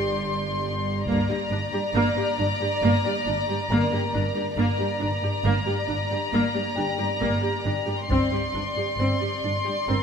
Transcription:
0.00 1.03 G1 medium
0.00 1.03 G2 medium
0.00 1.03 G4 medium
0.00 1.02 D5 medium
0.00 1.03 C6 medium
1.06 1.15 G1 medium
1.06 1.15 G2 medium
1.06 1.27 A#3 medium
1.06 4.53 D5 medium
1.06 4.54 A#5 medium
1.06 taiko medium
1.29 1.37 G2 soft
1.29 1.37 G4 soft
1.50 1.58 G1 soft
1.50 1.58 G2 soft
1.50 1.59 D4 soft
1.73 1.81 G2 soft
1.73 1.81 G4 soft
1.94 2.03 G1 medium
1.94 2.02 G2 medium
1.94 2.15 A#3 medium
2.17 2.25 G2 soft
2.17 2.25 G4 soft
2.38 2.47 G1 soft
2.38 2.47 G2 soft
2.38 2.46 D4 soft
2.60 2.69 G2 soft
2.60 2.68 G4 soft
2.83 2.91 G1 medium
2.83 2.91 G2 medium
2.83 3.03 A#3 medium
3.05 3.13 G2 soft
3.05 3.13 G4 soft
3.27 3.35 G1 soft
3.27 3.35 G2 soft
3.27 3.35 D4 soft
3.49 3.57 G2 soft
3.49 3.57 G4 soft
3.70 3.78 G1 medium
3.70 3.79 G2 medium
3.70 3.91 A#3 medium
3.70 6.29 A#4 soft
3.70 6.29 A#5 soft
3.93 4.01 G2 soft
3.93 4.01 G4 medium
4.14 4.23 G1 soft
4.14 4.22 G2 soft
4.14 4.22 D4 soft
4.35 4.44 G2 soft
4.35 4.43 G4 soft
4.57 4.65 G1 medium
4.57 4.66 G2 medium
4.57 4.77 A#3 medium
4.57 8.06 D5 medium
4.57 8.06 A#5 medium
4.78 4.87 G2 soft
4.78 4.86 G4 soft
5.00 5.10 G1 soft
5.00 5.09 G2 soft
5.00 5.08 D4 soft
5.23 5.31 G2 soft
5.23 5.31 G4 soft
5.45 5.53 G1 medium
5.45 5.53 G2 medium
5.45 5.65 A#3 medium
5.66 5.75 G2 soft
5.66 5.74 G4 soft
5.89 5.97 G1 soft
5.89 5.97 G2 soft
5.89 5.97 D4 soft
6.11 6.19 G2 soft
6.11 6.19 G4 soft
6.33 6.41 G1 medium
6.33 6.41 G2 medium
6.33 6.53 A#3 medium
6.55 6.63 G2 soft
6.55 6.63 G4 soft
6.75 6.86 G1 soft
6.75 6.85 G2 soft
6.75 6.85 D4 soft
6.75 9.39 G4 soft
6.75 9.39 G5 soft
6.99 7.07 G2 soft
6.99 7.07 G4 soft
7.21 7.30 G1 medium
7.21 7.29 G2 medium
7.21 7.41 A#3 medium
7.43 7.51 G2 soft
7.43 7.51 G4 soft
7.65 7.74 G1 soft
7.65 7.73 G2 soft
7.65 7.73 D4 soft
7.87 7.95 G2 soft
7.87 7.95 G4 soft
8.09 8.18 G1 medium
8.09 8.18 G2 medium
8.09 8.30 C4 medium
8.09 10.03 D5 medium
8.09 10.03 C6 soft
8.09 taiko medium
8.32 8.40 G2 soft
8.32 8.40 G4 soft
8.54 8.62 G1 soft
8.54 8.63 G2 soft
8.54 8.62 D4 soft
8.77 8.85 G2 soft
8.77 8.85 G4 soft
8.99 9.07 G1 soft
8.99 9.07 G2 medium
8.99 9.20 C4 soft
9.21 9.30 G2 soft
9.21 9.29 G4 soft
9.43 9.51 G1 soft
9.43 9.52 G2 soft
9.43 9.51 D4 soft
9.65 9.75 G2 soft
9.65 9.73 G4 soft
9.88 9.96 G1 soft
9.88 9.97 G2 soft
9.88 10.03 C4 soft
9.88 10.03 A#4 soft
9.88 10.03 A#5 soft

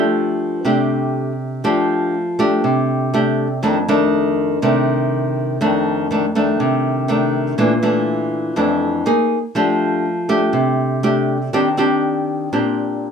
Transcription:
0.00 0.63 F3 medium
0.00 0.61 A3 medium
0.00 0.62 D4 medium
0.00 0.62 G4 medium
0.65 1.61 C3 medium
0.65 1.32 A3 soft
0.65 1.32 D4 medium
0.65 1.32 G4 medium
1.64 2.61 F3 medium
1.64 2.13 A3 soft
1.64 2.13 D4 medium
1.64 2.14 G4 medium
2.39 3.09 A3 medium
2.39 3.09 D4 medium
2.39 3.09 G4 medium
2.64 3.60 C3 medium
3.14 3.46 A3 medium
3.14 3.47 D4 medium
3.14 3.47 G4 medium
3.63 4.59 F2 medium
3.63 3.77 D#3 medium
3.63 3.77 A3 medium
3.63 3.77 D4 medium
3.88 4.58 D#3 medium
3.88 4.58 A3 medium
3.88 4.58 D4 medium
4.62 5.58 C3 medium
4.62 5.57 D#3 medium
4.62 5.57 A3 soft
4.62 5.57 D4 medium
5.61 6.57 F2 medium
5.61 6.06 D#3 medium
5.61 6.06 A3 medium
5.61 6.06 D4 medium
6.11 6.25 D#3 medium
6.11 6.25 A3 medium
6.11 6.25 D4 medium
6.35 7.05 D#3 medium
6.35 7.05 A3 medium
6.35 7.05 D4 medium
6.60 7.56 C3 medium
7.08 7.56 D#3 medium
7.08 7.56 A3 medium
7.08 7.56 D4 medium
7.58 8.54 A#2 medium
7.58 7.72 E3 medium
7.58 7.72 A3 medium
7.58 7.73 D4 medium
7.83 8.52 E3 medium
7.83 8.53 A3 medium
7.83 8.53 D4 medium
8.56 9.03 F2 medium
8.56 9.04 E3 medium
8.56 9.04 A3 soft
8.56 9.04 D4 medium
9.06 9.38 A#3 medium
9.06 9.38 D#4 medium
9.06 9.38 G#4 medium
9.55 10.51 F3 medium
9.55 10.04 A3 medium
9.55 10.05 D4 medium
9.55 10.05 G4 medium
10.29 10.99 A3 medium
10.29 10.99 D4 medium
10.29 10.99 G4 medium
10.53 11.50 C3 medium
11.03 11.36 A3 medium
11.03 11.37 D4 medium
11.03 11.37 G4 medium
11.53 12.49 D#3 medium
11.53 11.67 C4 medium
11.53 11.68 D4 medium
11.53 11.68 G4 medium
11.77 12.47 C4 medium
11.77 12.48 D4 medium
11.77 12.48 G4 medium
12.53 13.12 A#2 medium
12.53 13.12 C4 soft
12.53 13.12 D4 medium
12.53 13.12 G4 medium

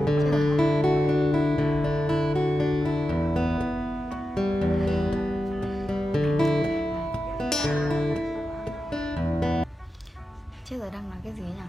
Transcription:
0.07 1.57 D3 medium
0.33 1.07 D4 medium
0.59 0.83 E4 medium
0.84 1.33 F#4 medium
1.09 1.56 D4 medium
1.34 2.08 E4 medium
1.58 3.10 D3 medium
1.84 2.59 D4 medium
2.09 2.34 E4 medium
2.35 2.85 F#4 soft
2.60 3.07 D4 soft
2.85 4.62 E4 medium
3.09 3.60 E2 medium
3.36 4.86 B3 medium
3.61 muted steel-string acoustic guitar stroke medium
4.11 muted steel-string acoustic guitar stroke medium
4.37 5.88 G3 medium
4.61 5.11 E2 medium
4.87 6.13 B3 medium
5.12 muted steel-string acoustic guitar stroke medium
5.62 muted steel-string acoustic guitar stroke medium
5.89 6.14 G3 medium
6.14 6.64 D3 medium
6.39 7.90 E4 medium
6.64 muted steel-string acoustic guitar stroke medium
7.14 muted steel-string acoustic guitar stroke medium
7.40 7.52 B3 medium
7.52 7.65 D4 soft
7.64 8.15 D3 medium
7.90 9.64 E4 medium
8.16 muted steel-string acoustic guitar stroke medium
8.67 muted steel-string acoustic guitar stroke medium
8.92 9.14 D4 medium
9.17 9.64 E2 medium
9.42 9.64 B3 medium

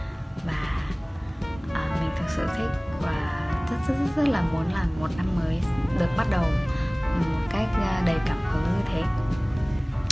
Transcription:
0.37 snare medium
0.51 snare medium
0.63 snare medium
0.77 snare medium
0.90 snare medium
1.16 mid tom medium
1.29 mid tom medium
1.41 1.90 D#2 medium
1.41 2.00 F3 medium
1.41 2.00 G#3 medium
1.41 2.00 A#3 medium
1.41 2.00 C#4 medium
1.41 1.54 A#4 medium
1.41 kick medium
1.41 closed hi-hat medium
1.68 2.24 C#5 medium
1.68 closed hi-hat medium
1.94 2.43 D#2 medium
1.94 snare medium
1.94 closed hi-hat medium
2.20 2.69 F3 medium
2.20 2.69 G#3 medium
2.20 2.69 A#3 medium
2.20 2.69 D#4 medium
2.20 2.46 D#5 medium
2.20 closed hi-hat medium
2.47 2.59 D#2 medium
2.47 3.02 C#5 medium
2.47 closed hi-hat medium
2.62 2.73 C#2 medium
2.74 kick medium
2.74 closed hi-hat medium
2.86 3.11 D#2 medium
2.86 3.35 F3 medium
2.86 3.35 G#3 medium
2.86 3.35 A#3 medium
2.86 3.35 C#4 medium
3.00 3.28 A#4 medium
3.00 snare medium
3.00 closed hi-hat medium
3.13 3.25 G#2 medium
3.13 kick medium
3.27 3.80 F4 medium
3.27 open hi-hat medium
3.40 3.55 D#3 medium
3.52 3.89 D#2 medium
3.52 4.10 F3 medium
3.52 4.11 G#3 medium
3.52 4.11 A#3 medium
3.52 4.11 C#4 medium
3.52 kick medium
3.52 closed hi-hat medium
3.79 4.08 F#4 medium
3.79 closed hi-hat medium
3.92 4.04 D#3 medium
4.05 4.59 D#3 medium
4.05 4.32 G#4 medium
4.05 snare loud
4.05 closed hi-hat medium
4.31 4.80 F3 medium
4.31 4.80 G#3 medium
4.31 4.80 A#3 medium
4.31 4.80 D#4 medium
4.31 4.81 A#4 medium
4.31 open hi-hat medium
4.45 kick medium
4.45 snare soft
4.58 4.70 D#2 medium
4.58 closed hi-hat medium
4.83 4.96 D#2 medium
4.83 kick medium
4.83 closed hi-hat soft
4.96 5.45 F3 medium
4.96 5.46 G#3 medium
4.96 5.45 A#3 medium
4.96 5.46 D#4 medium
5.09 5.46 C#3 medium
5.09 snare medium
5.09 closed hi-hat medium
5.23 kick medium
5.36 open hi-hat medium
5.50 5.62 B1 medium
5.62 6.11 A#1 medium
5.62 6.21 F3 medium
5.62 6.21 G#3 medium
5.62 6.21 C4 medium
5.62 6.21 D#4 medium
5.62 5.89 G#4 medium
5.62 kick loud
5.62 closed hi-hat medium
5.88 6.41 C5 medium
5.88 closed hi-hat medium
6.16 6.65 A#1 medium
6.16 snare medium
6.16 closed hi-hat medium
6.41 6.90 F3 medium
6.41 6.91 G#3 medium
6.41 6.90 C4 medium
6.41 6.91 D4 medium
6.41 6.68 D5 medium
6.41 closed hi-hat medium
6.57 snare soft
6.66 6.80 A#1 medium
6.66 7.21 C5 medium
6.66 closed hi-hat medium
6.81 6.93 G#1 medium
6.94 kick medium
6.94 closed hi-hat soft
7.06 7.31 A#1 medium
7.06 7.55 F3 medium
7.06 7.56 G#3 medium
7.06 7.55 C4 medium
7.06 7.56 D#4 medium
7.20 7.49 A#4 medium
7.20 snare loud
7.20 closed hi-hat medium
7.34 7.46 D2 medium
7.34 kick medium
7.47 8.01 F4 medium
7.47 open hi-hat medium
7.60 7.75 A#2 medium
7.72 8.09 A#1 medium
7.72 8.31 F3 medium
7.72 8.31 G#3 medium
7.72 8.31 C4 medium
7.72 8.31 F4 medium
7.72 kick medium
7.72 closed hi-hat medium
7.99 8.27 G4 medium
7.99 closed hi-hat medium
8.13 8.24 A#2 medium
8.25 8.80 A#2 medium
8.25 8.54 G#4 medium
8.25 snare medium
8.25 closed hi-hat medium
8.50 9.00 F3 medium
8.50 9.00 G#3 medium
8.50 9.00 C4 medium
8.50 9.00 D#4 medium
8.50 9.05 A#4 medium
8.50 open hi-hat medium
8.65 kick medium
8.65 snare soft
8.78 8.90 A#1 medium
8.78 closed hi-hat medium
9.04 9.17 A#1 medium
9.04 kick medium
9.04 closed hi-hat soft
9.17 9.57 F3 medium
9.17 9.55 G#3 medium
9.17 9.57 C4 medium
9.17 9.55 D#4 medium
9.30 9.54 G2 medium
9.30 snare medium
9.30 closed hi-hat medium
9.56 9.79 C#2 medium
9.56 9.79 F#3 medium
9.56 9.79 G#3 medium
9.56 9.79 B3 medium
9.56 9.79 D#4 medium
9.56 kick medium
9.56 open hi-hat medium

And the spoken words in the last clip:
và ờ, mình thực sự thích và rất, rất rất rất là muốn làm một năm mới được bắt đầu một cách đầy cảm hứng như thế